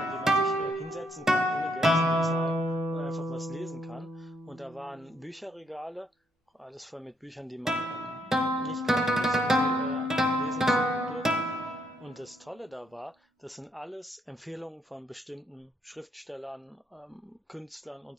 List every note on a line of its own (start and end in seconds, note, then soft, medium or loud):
0.00 1.83 E4 medium
0.00 0.33 F#4 medium
0.27 0.84 G4 medium
0.84 1.27 F#4 medium
1.27 3.38 F#4 medium
1.83 5.23 E3 soft
1.83 5.70 E4 medium
7.67 9.93 E4 medium
8.32 8.95 C4 medium
8.89 8.96 B3 medium
8.97 9.07 B3 soft
9.07 9.16 B3 soft
9.16 9.23 B3 soft
9.24 9.34 B3 medium
9.34 9.56 B3 soft
9.50 10.18 C4 medium
10.10 11.25 E4 soft
10.18 10.60 C4 medium
10.61 10.73 C4 soft
10.67 13.37 B3 medium
11.25 13.03 E4 medium
13.03 13.26 D#4 medium
13.26 13.49 D4 medium
13.49 13.72 C#4 medium
13.72 14.90 C4 medium